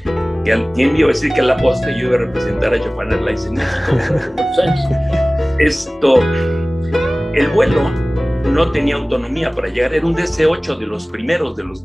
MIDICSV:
0, 0, Header, 1, 4, 480
1, 0, Start_track
1, 0, Key_signature, 4, "major"
1, 0, Tempo, 763359
1, 34, Time_signature, 4, 2, 24, 8
1, 5750, End_track
2, 0, Start_track
2, 0, Title_t, "Resonator guitar played with a steel bar"
2, 0, Program_c, 0, 25
2, 817, Note_on_c, 0, 78, 85
2, 995, Note_on_c, 0, 76, 83
2, 1005, Note_off_c, 0, 78, 0
2, 1146, Note_off_c, 0, 76, 0
2, 1148, Note_on_c, 0, 73, 74
2, 1480, Note_off_c, 0, 73, 0
2, 1483, Note_on_c, 0, 71, 58
2, 1841, Note_off_c, 0, 71, 0
2, 2752, Note_on_c, 0, 78, 89
2, 2915, Note_off_c, 0, 78, 0
2, 2937, Note_on_c, 0, 77, 83
2, 3050, Note_off_c, 0, 77, 0
2, 3050, Note_on_c, 0, 76, 83
2, 3217, Note_off_c, 0, 76, 0
2, 3224, Note_on_c, 0, 76, 74
2, 3671, Note_off_c, 0, 76, 0
2, 3900, Note_on_c, 0, 68, 64
2, 3903, Note_on_c, 0, 71, 81
2, 4341, Note_off_c, 0, 68, 0
2, 4343, Note_off_c, 0, 71, 0
2, 4364, Note_on_c, 0, 71, 78
2, 4367, Note_on_c, 0, 75, 96
2, 4632, Note_off_c, 0, 71, 0
2, 4633, Note_off_c, 0, 75, 0
2, 4651, Note_on_c, 0, 69, 65
2, 4654, Note_on_c, 0, 73, 83
2, 4822, Note_off_c, 0, 69, 0
2, 4842, Note_off_c, 0, 73, 0
2, 4849, Note_on_c, 0, 71, 71
2, 4852, Note_on_c, 0, 68, 54
2, 5358, Note_off_c, 0, 71, 0
2, 5358, Note_on_c, 0, 69, 71
2, 5588, Note_off_c, 0, 69, 0
2, 5589, Note_off_c, 0, 68, 0
2, 5750, End_track
3, 0, Start_track
3, 0, Title_t, "Ukulele"
3, 0, Program_c, 1, 24
3, 38, Note_on_c, 1, 68, 63
3, 41, Note_on_c, 1, 64, 69
3, 43, Note_on_c, 1, 66, 76
3, 49, Note_on_c, 1, 71, 79
3, 318, Note_off_c, 1, 71, 0
3, 323, Note_off_c, 1, 68, 0
3, 324, Note_off_c, 1, 66, 0
3, 326, Note_on_c, 1, 71, 47
3, 332, Note_off_c, 1, 64, 0
3, 332, Note_on_c, 1, 66, 41
3, 339, Note_on_c, 1, 64, 37
3, 514, Note_off_c, 1, 71, 0
3, 516, Note_off_c, 1, 66, 0
3, 518, Note_off_c, 1, 64, 0
3, 519, Note_on_c, 1, 68, 57
3, 526, Note_on_c, 1, 64, 57
3, 530, Note_on_c, 1, 66, 65
3, 531, Note_on_c, 1, 71, 63
3, 1284, Note_off_c, 1, 71, 0
3, 1289, Note_off_c, 1, 68, 0
3, 1292, Note_on_c, 1, 71, 46
3, 1293, Note_off_c, 1, 66, 0
3, 1296, Note_on_c, 1, 66, 41
3, 1300, Note_off_c, 1, 64, 0
3, 1303, Note_on_c, 1, 64, 36
3, 1468, Note_off_c, 1, 64, 0
3, 1472, Note_off_c, 1, 71, 0
3, 1474, Note_off_c, 1, 66, 0
3, 1474, Note_on_c, 1, 68, 47
3, 1476, Note_on_c, 1, 64, 51
3, 1482, Note_on_c, 1, 66, 54
3, 1484, Note_on_c, 1, 71, 57
3, 1750, Note_off_c, 1, 71, 0
3, 1755, Note_off_c, 1, 68, 0
3, 1757, Note_on_c, 1, 71, 48
3, 1758, Note_off_c, 1, 66, 0
3, 1763, Note_off_c, 1, 64, 0
3, 1765, Note_on_c, 1, 66, 41
3, 1771, Note_on_c, 1, 64, 34
3, 1948, Note_off_c, 1, 64, 0
3, 1949, Note_off_c, 1, 71, 0
3, 1951, Note_off_c, 1, 66, 0
3, 1952, Note_on_c, 1, 70, 69
3, 1955, Note_on_c, 1, 64, 77
3, 1959, Note_on_c, 1, 66, 79
3, 1961, Note_on_c, 1, 73, 78
3, 2239, Note_off_c, 1, 73, 0
3, 2244, Note_off_c, 1, 70, 0
3, 2247, Note_off_c, 1, 66, 0
3, 2247, Note_on_c, 1, 73, 51
3, 2249, Note_off_c, 1, 64, 0
3, 2255, Note_on_c, 1, 66, 45
3, 2260, Note_on_c, 1, 64, 40
3, 2430, Note_off_c, 1, 64, 0
3, 2432, Note_off_c, 1, 66, 0
3, 2432, Note_off_c, 1, 73, 0
3, 2435, Note_on_c, 1, 70, 56
3, 2438, Note_on_c, 1, 64, 61
3, 2440, Note_on_c, 1, 66, 58
3, 2446, Note_on_c, 1, 73, 66
3, 3195, Note_off_c, 1, 73, 0
3, 3200, Note_off_c, 1, 70, 0
3, 3203, Note_on_c, 1, 73, 49
3, 3209, Note_off_c, 1, 66, 0
3, 3210, Note_off_c, 1, 64, 0
3, 3211, Note_on_c, 1, 66, 45
3, 3212, Note_on_c, 1, 64, 35
3, 3383, Note_off_c, 1, 73, 0
3, 3384, Note_off_c, 1, 64, 0
3, 3386, Note_on_c, 1, 70, 52
3, 3387, Note_off_c, 1, 66, 0
3, 3391, Note_on_c, 1, 64, 51
3, 3395, Note_on_c, 1, 66, 49
3, 3400, Note_on_c, 1, 73, 63
3, 3677, Note_off_c, 1, 73, 0
3, 3682, Note_off_c, 1, 70, 0
3, 3683, Note_off_c, 1, 66, 0
3, 3685, Note_on_c, 1, 73, 49
3, 3686, Note_off_c, 1, 64, 0
3, 3690, Note_on_c, 1, 66, 41
3, 3695, Note_on_c, 1, 64, 35
3, 3862, Note_off_c, 1, 64, 0
3, 3863, Note_off_c, 1, 66, 0
3, 3863, Note_off_c, 1, 73, 0
3, 3866, Note_on_c, 1, 68, 66
3, 3870, Note_on_c, 1, 64, 65
3, 3870, Note_on_c, 1, 66, 68
3, 3874, Note_on_c, 1, 71, 72
3, 4345, Note_off_c, 1, 68, 0
3, 4353, Note_on_c, 1, 68, 55
3, 4354, Note_off_c, 1, 71, 0
3, 4355, Note_off_c, 1, 64, 0
3, 4357, Note_on_c, 1, 64, 56
3, 4360, Note_off_c, 1, 66, 0
3, 4362, Note_on_c, 1, 66, 56
3, 4366, Note_on_c, 1, 71, 65
3, 4640, Note_off_c, 1, 71, 0
3, 4645, Note_off_c, 1, 68, 0
3, 4646, Note_off_c, 1, 66, 0
3, 4647, Note_on_c, 1, 71, 49
3, 4649, Note_off_c, 1, 64, 0
3, 4654, Note_on_c, 1, 66, 40
3, 4661, Note_on_c, 1, 64, 39
3, 4830, Note_off_c, 1, 71, 0
3, 4831, Note_off_c, 1, 64, 0
3, 4832, Note_on_c, 1, 68, 50
3, 4835, Note_off_c, 1, 66, 0
3, 4838, Note_on_c, 1, 64, 58
3, 4842, Note_on_c, 1, 66, 54
3, 4848, Note_on_c, 1, 71, 58
3, 5122, Note_off_c, 1, 71, 0
3, 5125, Note_off_c, 1, 68, 0
3, 5127, Note_off_c, 1, 66, 0
3, 5128, Note_off_c, 1, 64, 0
3, 5129, Note_on_c, 1, 71, 51
3, 5135, Note_on_c, 1, 66, 46
3, 5141, Note_on_c, 1, 64, 40
3, 5305, Note_off_c, 1, 71, 0
3, 5307, Note_off_c, 1, 64, 0
3, 5307, Note_off_c, 1, 66, 0
3, 5307, Note_on_c, 1, 68, 53
3, 5315, Note_on_c, 1, 64, 54
3, 5315, Note_on_c, 1, 66, 58
3, 5318, Note_on_c, 1, 71, 61
3, 5750, Note_off_c, 1, 64, 0
3, 5750, Note_off_c, 1, 66, 0
3, 5750, Note_off_c, 1, 68, 0
3, 5750, Note_off_c, 1, 71, 0
3, 5750, End_track
4, 0, Start_track
4, 0, Title_t, "Upright bass"
4, 0, Program_c, 2, 32
4, 31, Note_on_c, 2, 40, 71
4, 657, Note_off_c, 2, 40, 0
4, 989, Note_on_c, 2, 35, 77
4, 1616, Note_off_c, 2, 35, 0
4, 1951, Note_on_c, 2, 42, 83
4, 2577, Note_off_c, 2, 42, 0
4, 2910, Note_on_c, 2, 37, 81
4, 3535, Note_off_c, 2, 37, 0
4, 3873, Note_on_c, 2, 40, 88
4, 4496, Note_off_c, 2, 40, 0
4, 4822, Note_on_c, 2, 35, 94
4, 5448, Note_off_c, 2, 35, 0
4, 5750, End_track
0, 0, End_of_file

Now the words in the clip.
¿Quién a decir que a la postre yo iba a representar a Japan Airlines en México? Esto, el vuelo no tenía autonomía para llegar, era un DC-8 de los primeros, de los